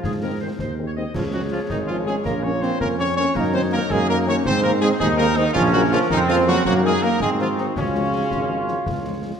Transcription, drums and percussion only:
0.04 concert bass drum, snare
0.59 concert bass drum, snare
1.14 concert bass drum, snare, crash
1.70 concert bass drum, snare
2.07 snare
2.25 concert bass drum, snare
2.62 snare
2.81 concert bass drum, snare
2.99 snare
3.17 snare
3.35 concert bass drum, snare, crash
3.90 concert bass drum, snare
4.27 snare
4.45 concert bass drum, snare
4.82 snare
5.00 concert bass drum, snare
5.19 snare
5.37 snare
5.56 concert bass drum, snare, crash
6.10 concert bass drum, snare
6.48 snare
6.65 concert bass drum, snare
7.02 snare
7.20 concert bass drum, snare
7.39 snare
7.58 snare
7.76 concert bass drum, snare, crash
8.31 concert bass drum, snare
8.68 snare
8.86 concert bass drum, snare

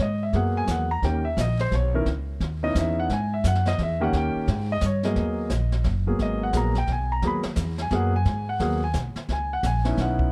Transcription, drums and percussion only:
0.33 kick, snare
0.67 kick, snare, hi-hat pedal
1.02 brush sweep, kick, snare
1.37 kick, snare, hi-hat pedal
1.59 snare
1.71 kick, snare
2.06 brush sweep, kick, snare
2.40 kick, snare
2.75 kick, snare, hi-hat pedal
3.09 brush sweep, kick, snare
3.44 kick, snare, hi-hat pedal
3.55 snare
3.66 snare
3.78 kick, snare
4.13 brush sweep, kick, snare
4.47 kick, snare
4.81 kick, snare, hi-hat pedal
5.03 snare
5.16 brush sweep, kick, snare
5.50 kick, snare, hi-hat pedal
5.72 snare
5.84 kick, snare
6.19 brush sweep, kick, snare
6.53 kick, snare, hi-hat pedal
6.75 snare
6.87 kick, snare
7.22 brush sweep, kick, snare
7.43 snare
7.56 kick, snare, hi-hat pedal
7.78 snare
7.91 kick, snare
8.25 brush sweep, kick, snare
8.60 kick, snare
8.94 kick, snare, hi-hat pedal
9.16 snare
9.29 brush sweep, kick, snare
9.63 kick, snare, hi-hat pedal
9.85 snare
9.97 kick, snare
10.19 kick

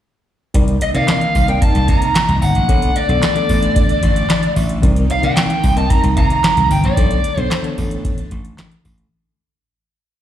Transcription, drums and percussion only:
0.54 kick, closed hi-hat
0.68 closed hi-hat
0.81 closed hi-hat
0.95 closed hi-hat
1.08 snare, clap, closed hi-hat
1.21 closed hi-hat
1.35 kick, open hi-hat
1.48 closed hi-hat
1.62 kick, closed hi-hat
1.75 closed hi-hat
1.88 kick, closed hi-hat
2.02 closed hi-hat
2.15 snare, clap, closed hi-hat
2.29 closed hi-hat
2.42 open hi-hat
2.55 closed hi-hat
2.69 kick, closed hi-hat
2.82 closed hi-hat
2.96 closed hi-hat
3.09 closed hi-hat
3.22 snare, clap, closed hi-hat
3.36 closed hi-hat
3.49 kick, open hi-hat
3.62 closed hi-hat
3.76 kick, closed hi-hat
3.89 closed hi-hat
4.03 kick, closed hi-hat
4.16 closed hi-hat
4.30 snare, clap, closed hi-hat
4.43 closed hi-hat
4.56 open hi-hat
4.69 closed hi-hat
4.83 kick, closed hi-hat
4.96 closed hi-hat
5.10 closed hi-hat
5.23 closed hi-hat
5.37 snare, clap, closed hi-hat
5.50 closed hi-hat
5.64 kick, open hi-hat
5.77 closed hi-hat
5.90 kick, closed hi-hat
6.04 closed hi-hat
6.17 kick, closed hi-hat
6.30 closed hi-hat
6.44 snare, clap, closed hi-hat
6.57 closed hi-hat
6.71 open hi-hat
6.84 closed hi-hat
6.97 kick, closed hi-hat
7.11 closed hi-hat
7.24 closed hi-hat
7.38 closed hi-hat
7.51 snare, clap, closed hi-hat
7.64 closed hi-hat
7.78 kick, open hi-hat
7.91 closed hi-hat
8.05 kick, closed hi-hat
8.18 closed hi-hat
8.31 kick, closed hi-hat
8.45 closed hi-hat
8.58 snare, clap, closed hi-hat
8.72 closed hi-hat
8.85 kick, open hi-hat
8.98 closed hi-hat

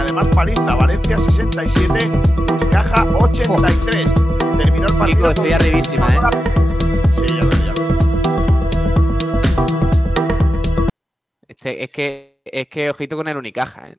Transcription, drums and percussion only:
0.08 closed hi-hat, high tom
0.22 mid tom
0.32 kick, high tom, cabasa
0.56 closed hi-hat, high tom
0.80 kick, high tom
1.04 closed hi-hat, high tom, cabasa
1.28 kick, high tom
1.52 closed hi-hat, high tom, cabasa
1.76 kick, snare, high tom
1.90 mid tom
2.00 closed hi-hat, high tom, cabasa
2.14 mid tom
2.24 kick, high tom, cabasa
2.48 cross-stick, closed hi-hat, high tom
2.62 cross-stick
2.72 kick, high tom
2.96 closed hi-hat, high tom, cabasa
3.20 kick, high tom
3.44 closed hi-hat, high tom, cabasa
3.58 mid tom, cabasa
3.68 kick, snare, high tom
3.82 cabasa
3.92 closed hi-hat, high tom
4.06 mid tom
4.16 kick, high tom, cabasa
4.40 cross-stick, closed hi-hat, high tom, cabasa
4.64 kick, high tom
4.88 closed hi-hat, high tom, cabasa
5.12 kick, high tom
5.36 closed hi-hat, high tom, cabasa
5.60 kick, snare, high tom
5.74 mid tom
5.84 closed hi-hat, high tom, cabasa
5.98 mid tom
6.08 kick, high tom, cabasa
6.32 cross-stick, closed hi-hat, high tom
6.46 cross-stick
6.56 kick, high tom
6.80 closed hi-hat, high tom, cabasa
7.04 kick, high tom
7.28 closed hi-hat, high tom, cabasa
7.42 mid tom, cabasa
7.52 kick, snare, high tom
7.66 cabasa
7.76 closed hi-hat, high tom
7.90 mid tom
8.00 kick, high tom, cabasa
8.24 closed hi-hat, high tom
8.48 kick, high tom
8.72 closed hi-hat, high tom, cabasa
8.96 kick, high tom
9.20 closed hi-hat, high tom, cabasa
9.44 kick, snare, high tom
9.58 mid tom
9.68 closed hi-hat, high tom, cabasa
9.82 mid tom
9.92 kick, high tom, cabasa
10.16 cross-stick, closed hi-hat, high tom
10.30 cross-stick
10.40 kick, high tom
10.64 closed hi-hat, high tom, cabasa

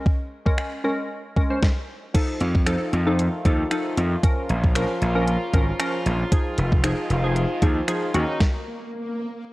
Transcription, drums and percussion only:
0.06 kick
0.46 kick
0.58 finger snap
1.36 kick
1.62 kick, snare
2.15 kick, closed hi-hat, crash
2.40 closed hi-hat
2.55 kick
2.66 finger snap, closed hi-hat
2.93 closed hi-hat
3.19 closed hi-hat
3.45 kick, closed hi-hat
3.71 finger snap, closed hi-hat
3.97 closed hi-hat
4.23 kick, closed hi-hat
4.49 closed hi-hat
4.64 kick
4.75 finger snap, closed hi-hat
5.02 closed hi-hat
5.28 closed hi-hat
5.54 kick, closed hi-hat
5.80 finger snap, closed hi-hat
6.06 closed hi-hat
6.32 kick, closed hi-hat
6.58 closed hi-hat
6.72 kick
6.84 finger snap, closed hi-hat
7.10 closed hi-hat
7.36 closed hi-hat
7.62 kick, closed hi-hat
7.88 finger snap, closed hi-hat
8.15 closed hi-hat
8.41 kick, snare

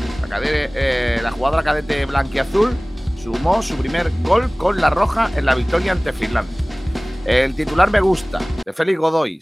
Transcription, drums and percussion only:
0.00 snare
0.04 snare, open hi-hat
0.08 snare, open hi-hat
0.19 kick
0.27 open hi-hat
0.45 snare, open hi-hat
0.54 kick
0.63 open hi-hat
0.81 kick, open hi-hat
0.90 snare
0.99 open hi-hat
1.08 kick
1.17 snare, open hi-hat
1.27 snare
1.35 open hi-hat
1.53 kick, open hi-hat
1.71 open hi-hat
1.89 snare, open hi-hat
1.99 kick
2.07 snare, open hi-hat
2.16 kick
2.25 open hi-hat
2.34 snare
2.43 open hi-hat
2.53 snare
2.61 snare, open hi-hat
2.72 kick
2.80 open hi-hat
2.97 open hi-hat
3.07 kick
3.16 open hi-hat
3.34 snare, open hi-hat
3.44 kick
3.52 snare, open hi-hat
3.70 snare, open hi-hat
3.79 kick
3.87 snare, open hi-hat
3.98 snare, open hi-hat
4.06 kick, open hi-hat
4.25 snare, open hi-hat
4.34 kick
4.42 kick, closed hi-hat, open hi-hat
4.60 closed hi-hat, open hi-hat
4.70 snare
4.78 snare, open hi-hat
4.88 kick
4.96 snare, closed hi-hat, open hi-hat
5.05 kick
5.15 closed hi-hat, open hi-hat
5.24 snare
5.32 closed hi-hat, open hi-hat
5.50 snare, closed hi-hat, open hi-hat
5.60 kick, snare
5.68 snare, closed hi-hat, open hi-hat
5.74 snare, open hi-hat
5.79 snare, closed hi-hat, open hi-hat
5.82 snare, open hi-hat
5.86 snare, closed hi-hat, open hi-hat
5.97 kick
6.05 snare, closed hi-hat, open hi-hat
6.15 snare
6.23 snare, closed hi-hat, open hi-hat
6.33 kick, snare
6.41 closed hi-hat, open hi-hat
6.51 closed hi-hat
6.59 kick, closed hi-hat, open hi-hat
6.69 snare
6.77 closed hi-hat, open hi-hat
6.87 kick, snare
6.95 snare, closed hi-hat, open hi-hat
7.05 snare, closed hi-hat
7.14 closed hi-hat, open hi-hat
7.23 snare
7.31 kick, closed hi-hat, open hi-hat
7.49 closed hi-hat, open hi-hat
7.59 snare
7.67 snare, open hi-hat
7.77 kick
7.86 snare, closed hi-hat, open hi-hat
7.96 kick
8.04 closed hi-hat, open hi-hat
8.13 snare
8.22 closed hi-hat, open hi-hat
8.40 snare, closed hi-hat, open hi-hat
8.50 kick, snare
8.58 snare, closed hi-hat, open hi-hat

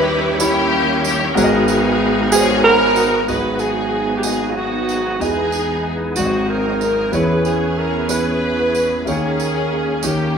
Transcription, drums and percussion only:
0.40 tambourine
1.04 tambourine
1.37 tambourine
1.68 tambourine
2.32 tambourine
2.96 tambourine
3.28 tambourine
3.59 tambourine
4.23 tambourine
4.89 tambourine
5.21 tambourine
5.52 tambourine
6.16 tambourine
6.81 tambourine
7.13 tambourine
7.45 tambourine
8.09 tambourine
8.75 tambourine
9.07 tambourine
9.40 tambourine
10.03 tambourine

